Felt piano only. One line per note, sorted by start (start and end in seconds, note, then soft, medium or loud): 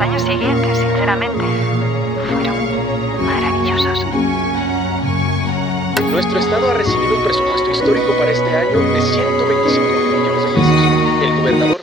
0.00 0.39 A#2 soft
0.42 1.31 A#3 soft
0.42 1.32 C#4 soft
0.42 1.31 A#4 soft
1.36 2.83 F3 soft
2.28 3.16 A#3 soft
2.28 3.16 C#4 soft
2.28 3.16 A#4 soft
3.20 4.09 F#2 soft
4.13 5.00 A#3 soft
4.13 5.00 C#4 soft
4.13 5.00 G#4 soft
5.03 6.50 C#3 soft
5.95 6.83 A#3 soft
5.95 6.83 C#4 soft
5.95 6.83 G#4 soft
6.86 7.78 B1 soft
7.82 8.70 C#4 soft
7.82 8.71 D#4 soft
7.82 8.71 B4 soft
8.74 10.20 F#2 soft
9.65 10.53 C#4 soft
9.65 10.53 D#4 soft
9.65 10.53 B4 soft
10.56 11.45 D#2 soft
11.47 11.73 A#3 soft
11.47 11.73 F#4 soft
11.47 11.73 A#4 soft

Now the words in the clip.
años siguientes, sinceramente, fueron maravillosos. Nuestro estado ha recibido un presupuesto histórico para este año de 125 mil millones de pesos. El gobernador